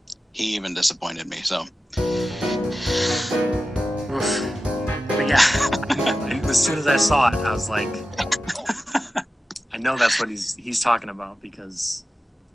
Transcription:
1.97 grand piano B1, tine electric piano F#3 B3 D#4 B4, kick, closed hi-hat, tambourine
2.19 closed hi-hat, tambourine
2.30 grand piano A#1
2.41 tine electric piano F#3 B3 D#4 B4, clean electric guitar F#4 B4 D#5, snare, closed hi-hat, tambourine
2.53 snare
2.64 grand piano B1, closed hi-hat, tambourine
2.76 snare
2.86 grand piano F#1, tine electric piano F#3 B3 D#4 B4, kick, closed hi-hat, tambourine
3.08 grand piano B2, horn section D#3 B3 F#4, closed hi-hat, tambourine
3.30 horn section D#3 B3 F#4, tine electric piano F#3 B3 D#4 B4, clean electric guitar F#4 B4 D#5, snare, closed hi-hat, tambourine
3.52 grand piano B1, kick, closed hi-hat, tambourine
3.76 grand piano C2, tine electric piano G#3 C4 D#4 C5, kick, closed hi-hat, tambourine
3.97 closed hi-hat, tambourine
4.09 grand piano A#1
4.20 tine electric piano G#3 C4 D#4 F#4, clean electric guitar G#4 C5 D#5, snare, closed hi-hat, tambourine
4.42 grand piano C2, closed hi-hat, tambourine
4.54 grand piano G#1, snare
4.65 grand piano D#2, tine electric piano G#3 C4 D#4 C5, kick, closed hi-hat, tambourine
4.87 grand piano C3, horn section D#3 C4 G#4, kick, closed hi-hat, tambourine
5.08 horn section D#3 C4 G#4, tine electric piano G#3 C4 D#4 C5, clean electric guitar G#4 C5 D#5, snare, closed hi-hat, tambourine
5.31 grand piano C2, kick, open hi-hat, tambourine
5.43 snare
5.54 grand piano C#2, tine electric piano G#3 C#4 E4 C#5, kick, closed hi-hat, tambourine
5.76 closed hi-hat, tambourine
5.87 grand piano B1
5.98 tine electric piano G#3 C#4 E4 C#5, clean electric guitar E4 G#4 C#5, snare, closed hi-hat, tambourine
6.20 grand piano C#2, closed hi-hat, tambourine
6.32 grand piano G#1, snare
6.43 grand piano G#1, tine electric piano G#3 C#4 E4 C#5, kick, closed hi-hat, tambourine
6.65 grand piano C#3, horn section E3 C#4 G#4, closed hi-hat, tambourine
6.87 horn section E3 C#4 G#4, tine electric piano G#3 C#4 E4 C#5, clean electric guitar E4 G#4 C#5, snare, closed hi-hat, tambourine
7.10 grand piano C#2, kick, closed hi-hat, tambourine
7.21 grand piano E2
7.32 grand piano F#1, tine electric piano A#3 C#4 F#4 C#5, kick, closed hi-hat, tambourine
7.55 kick, closed hi-hat, tambourine
7.66 grand piano E1
7.76 tine electric piano A#3 C#4 F#4 C#5, clean electric guitar F#4 A#4 C#5, snare, closed hi-hat, tambourine
7.98 grand piano F#1, closed hi-hat, tambourine
8.10 grand piano A#1, snare
8.20 grand piano C#2, tine electric piano A#3 C#4 F#4 C#5, kick, closed hi-hat, tambourine
8.42 grand piano F#2, horn section C#3 A#3 F#4, kick, closed hi-hat, tambourine
8.65 horn section C#3 A#3 F#4, tine electric piano A#3 C#4 F#4 C#5, clean electric guitar F#4 A#4 C#5, snare, tambourine
8.88 grand piano F1, snare, tambourine
8.98 snare

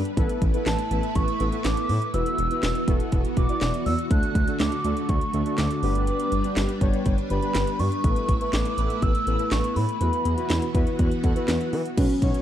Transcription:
Already playing: string machine G3 D4 B4
0.05 closed hi-hat
0.17 analog synth bass A1, string machine A3 E4 B4, analog polysynth B3 E4 A4 B4, kick, closed hi-hat
0.29 closed hi-hat
0.42 analog synth bass A1, kick, closed hi-hat
0.54 analog polysynth B3 E4 A4 B4, closed hi-hat
0.66 analog synth bass A1, soft synth lead A5, snare, clap, closed hi-hat
0.79 closed hi-hat
0.91 analog synth bass A1, analog polysynth B3 E4 A4 B4, closed hi-hat
1.03 closed hi-hat
1.15 analog synth bass A1, soft synth lead C#6, kick, closed hi-hat
1.28 closed hi-hat
1.40 analog synth bass A1, analog polysynth B3 E4 A4 B4, closed hi-hat
1.52 analog polysynth B3 E4 A4 B4, closed hi-hat
1.64 analog synth bass A1, soft synth lead D6, snare, clap, closed hi-hat
1.77 closed hi-hat
1.89 analog synth bass A2, open hi-hat
2.02 closed hi-hat
2.14 analog synth bass E1, string machine E3 B3 F#4, analog polysynth B3 E4 F#4 B4, soft synth lead E6, closed hi-hat
2.26 closed hi-hat
2.38 analog synth bass E1, closed hi-hat
2.51 analog polysynth B3 E4 F#4 B4, closed hi-hat
2.63 analog synth bass E1, snare, clap, closed hi-hat
2.75 closed hi-hat
2.88 analog synth bass E1, analog polysynth B3 E4 F#4 A4, kick, closed hi-hat
3.00 closed hi-hat
3.12 analog synth bass E1, kick, closed hi-hat
3.25 closed hi-hat
3.37 analog synth bass E1, analog polysynth B3 E4 F#4 B4, soft synth lead D6, kick, closed hi-hat
3.49 analog polysynth B3 E4 F#4 D5, closed hi-hat
3.61 analog synth bass E1, snare, clap, closed hi-hat
3.74 closed hi-hat
3.86 analog synth bass E2, soft synth lead E6, open hi-hat
3.99 closed hi-hat
4.11 analog synth bass D2, string machine D3 A3, analog polysynth A3 D4 F#4 A4, soft synth lead F#6, kick, closed hi-hat
4.23 closed hi-hat
4.35 analog synth bass D2, kick, closed hi-hat
4.47 analog polysynth A3 D4 F#4 A4, closed hi-hat
4.60 analog synth bass D2, soft synth lead D6, snare, clap, closed hi-hat
4.72 closed hi-hat
4.84 analog synth bass D2, analog polysynth A3 D4 F#4 A4, closed hi-hat
4.97 closed hi-hat
5.09 analog synth bass D2, soft synth lead C#6, kick, closed hi-hat
5.21 closed hi-hat
5.33 analog synth bass D2, analog polysynth A3 D4 F#4 A4, closed hi-hat
5.46 analog polysynth A3 D4 F#4 A4, closed hi-hat
5.58 analog synth bass D2, soft synth lead D6, snare, clap, closed hi-hat
5.71 closed hi-hat
5.83 analog synth bass G1, string machine G3 D4 B4, analog polysynth B3 D4 G4 B4, open hi-hat
5.95 closed hi-hat
6.07 soft synth lead D6, closed hi-hat
6.20 closed hi-hat
6.32 analog synth bass G1, closed hi-hat
6.44 analog polysynth B3 D4 G4 B4, closed hi-hat
6.56 analog synth bass G1, snare, clap, closed hi-hat
6.69 closed hi-hat
6.81 analog synth bass G1, analog polysynth B3 D4 G4 C#5, kick, closed hi-hat
6.93 closed hi-hat
7.06 analog synth bass G1, kick, closed hi-hat
7.18 closed hi-hat
7.30 analog synth bass G1, analog polysynth B3 D4 G4 B4, soft synth lead B5, closed hi-hat
7.43 analog polysynth B3 D4 G4 B4, closed hi-hat
7.55 analog synth bass G1, snare, clap, closed hi-hat
7.67 closed hi-hat
7.79 analog synth bass G2, soft synth lead C#6, open hi-hat
7.92 closed hi-hat
8.04 analog synth bass A1, string machine A3 E4, analog polysynth B3 E4 A4 B4, kick, closed hi-hat
8.16 closed hi-hat
8.29 analog synth bass A1, kick, closed hi-hat
8.41 analog polysynth B3 E4 A4 B4, closed hi-hat
8.53 analog synth bass A1, soft synth lead D6, snare, clap, closed hi-hat
8.65 closed hi-hat
8.78 analog synth bass A1, analog polysynth B3 E4 A4 B4, closed hi-hat
8.90 closed hi-hat
9.02 analog synth bass A1, soft synth lead E6, kick, closed hi-hat
9.15 closed hi-hat
9.27 analog synth bass A1, analog polysynth B3 E4 A4 B4, closed hi-hat
9.39 analog polysynth B3 E4 A4 B4, closed hi-hat
9.51 analog synth bass A1, soft synth lead C#6, snare, clap, closed hi-hat
9.64 closed hi-hat
9.76 analog synth bass A2, soft synth lead B5, open hi-hat
9.89 closed hi-hat
10.01 analog synth bass E2, string machine E3 B3 F#4, analog polysynth B3 E4 F#4 B4, closed hi-hat
10.13 closed hi-hat
10.25 analog synth bass E2, closed hi-hat
10.38 analog polysynth B3 E4 F#4 B4, closed hi-hat
10.50 analog synth bass E2, snare, clap, closed hi-hat
10.62 closed hi-hat
10.75 analog synth bass E2, analog polysynth B3 E4 F#4 B4, kick, closed hi-hat
10.87 closed hi-hat
10.99 analog synth bass E2, kick, closed hi-hat
11.11 closed hi-hat
11.24 analog synth bass E2, analog polysynth B3 E4 F#4 A4, kick, closed hi-hat
11.36 analog polysynth B3 E4 F#4 B4, closed hi-hat
11.48 analog synth bass E2, snare, clap, closed hi-hat
11.61 closed hi-hat
11.73 analog synth bass E3, open hi-hat
11.85 closed hi-hat
11.97 analog synth bass B1, analog polysynth F#3 B3 C#4 F#4 B4, string machine F#3 B3 C#4, soft synth lead C#4, kick, closed hi-hat, crash
12.10 closed hi-hat
12.22 analog synth bass B1, analog polysynth F#3 B3 C#4 F#4 C#5, kick, closed hi-hat
12.34 closed hi-hat

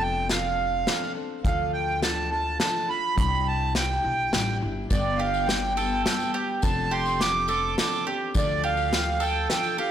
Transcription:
Already playing: upright bass F1, steel-string acoustic guitar F3 C4 D4 A4
0.02 accordion G5
0.29 steel-string acoustic guitar F3 C4 D4 A4, accordion F5, snare, closed hi-hat
0.87 steel-string acoustic guitar F3 C4 D4 A4, snare, closed hi-hat
1.15 steel-string acoustic guitar C4 D4 A4
1.44 upright bass D2, steel-string acoustic guitar D3 F3 D4 F4 A4, accordion F5, kick, closed hi-hat
1.73 accordion G5
2.01 steel-string acoustic guitar F3 D4 F4 A4, accordion A5, snare, closed hi-hat
2.30 steel-string acoustic guitar D4 F4 A4, accordion A5
2.59 steel-string acoustic guitar F3 D4 F4 A4, accordion A5, snare, closed hi-hat
2.88 steel-string acoustic guitar D4 F4 A4, accordion B5
3.16 upright bass C2, steel-string acoustic guitar C3 G3 D4 E4 G4, accordion B5, kick, closed hi-hat
3.47 accordion A5
3.75 steel-string acoustic guitar G3 D4 E4 G4, accordion G5, snare, closed hi-hat
4.02 upright bass B1, steel-string acoustic guitar D4 E4 G4
4.32 upright bass A1, steel-string acoustic guitar G3 D4 E4 G4, snare, closed hi-hat
4.61 upright bass G1, steel-string acoustic guitar D4 E4 G4
4.90 upright bass G1, steel-string acoustic guitar G2 D3 G3 B3 D4 G4, accordion D5, kick, closed hi-hat, tambourine
5.17 mandolin G4, accordion F5
5.34 tambourine
5.46 steel-string acoustic guitar G3 B3 D4, accordion G5, snare, closed hi-hat
5.50 steel-string acoustic guitar G4
5.75 steel-string acoustic guitar G3 B3 D4 G4, mandolin A4, accordion G5, tambourine
6.04 steel-string acoustic guitar G3 B3 D4 G4, accordion G5, snare, closed hi-hat
6.20 tambourine
6.34 mandolin G4
6.62 upright bass F1, steel-string acoustic guitar F3 C4 D4 A4, accordion A5, kick, closed hi-hat, tambourine
6.91 mandolin G4, accordion C6
7.05 tambourine
7.19 steel-string acoustic guitar F3 C4 D4 A4, accordion D6, snare, closed hi-hat
7.47 steel-string acoustic guitar C4 D4 A4, mandolin A4, accordion D6, tambourine
7.76 steel-string acoustic guitar F3 C4 D4 A4, accordion D6, snare, closed hi-hat
7.91 tambourine
8.05 steel-string acoustic guitar C4 D4 A4, mandolin G4
8.34 upright bass D2, steel-string acoustic guitar D3 F3 D4 F4 A4, accordion D5, kick, closed hi-hat, tambourine
8.64 mandolin G4, accordion F5
8.77 tambourine
8.91 steel-string acoustic guitar F3 D4 F4 A4, snare, closed hi-hat
9.20 mandolin A4, accordion G5, tambourine
9.50 steel-string acoustic guitar F3 D4 F4 A4, accordion G5, snare, closed hi-hat
9.64 tambourine
9.78 steel-string acoustic guitar D4 F4 A4, mandolin G4, accordion F5

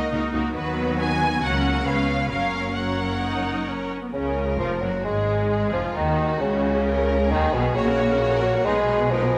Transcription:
Already playing: french horn section A#3 D#4, viola section D#4, violin section F#4 A#4 D#5
0.11 double bass section C#2, cello section C#3, viola section A#3 D#4, violin section F#4 A#4
0.32 double bass section C#2, cello section C#3, viola section A#3 D#4, violin section F#4 A#4
0.54 double bass section D#2, cello section D#3, viola section F#3 B3, french horn section B3, violin section F#4 B4
0.99 violin section G#5
1.42 double bass section C#2, cello section C#3, viola section F#3 C#4, french horn section A#3 C#4, violin section F#4 A#4 F#5
1.85 double bass section C#2, cello section C#3, viola section G#3 C#4, french horn section B3, violin section B4 C#5 F5
2.29 double bass section F#1, cello section F#2, viola section F#3 C#4, french horn section A#3, violin section A#4 C#5 F5
2.74 viola section F#3, violin section A#4 C#5 F#5
3.21 viola section D#4
3.67 viola section C#4
4.02 viola section B3
4.13 double bass section C#2, cello section C#2, viola section C#3, bassoon C#3, violin section C#4 A#4
4.59 double bass section F1, cello section F2, bassoon F3, viola section F3, violin section F4
4.81 double bass section F#1, cello section F#2, viola section F#3, bassoon F#3, violin section F#4
5.04 double bass section G#1, cello section G#2, viola section G#3, bassoon G#3, violin section G#3 G#4
5.51 violin section G#4
5.72 double bass section F1, cello section F2, viola section F3, bassoon F3, violin section F4
5.95 cello section D#2, double bass section D#2, viola section D#3, bassoon D#3, violin section D#4 F#4
6.41 cello section C#2, double bass section C#2, viola section C#3, bassoon C#3, violin section C#4
6.87 violin section A#4
7.31 double bass section D#2, cello section D#2, viola section D#3, bassoon D#3, violin section D#4 G#4
7.53 double bass section B1, bassoon B2, cello section B2, violin section B3, viola section B3
7.75 double bass section A#1, cello section A#2, bassoon C#3, viola section A#3 F#4, violin section F#4 C#5
7.88 viola section C#4 A#4, violin section A#4 F#5
7.99 viola section A#3 F#4, violin section C#5
8.11 viola section C#4 A#4, violin section A#4 F#5
8.21 viola section A#3 F#4, violin section C#5
8.32 viola section C#4 A#4, violin section A#4 F#5
8.42 bassoon F#3, viola section A#3 F#4, violin section C#5
8.54 viola section C#4 A#4, violin section A#4 F#5
8.65 double bass section B1, cello section B2, viola section G#3 D#4, bassoon G#3, violin section G#4 B4 D#5
8.76 viola section B3, violin section G#4 B4
8.88 viola section G#3 D#4, violin section B4 D#5
8.99 viola section B3, violin section G#4 B4
9.11 bassoon F3, viola section G#3 D#4, violin section A#4 B4 D#5
9.24 viola section B3, violin section G#4 B4
9.34 violin section B4 D#5

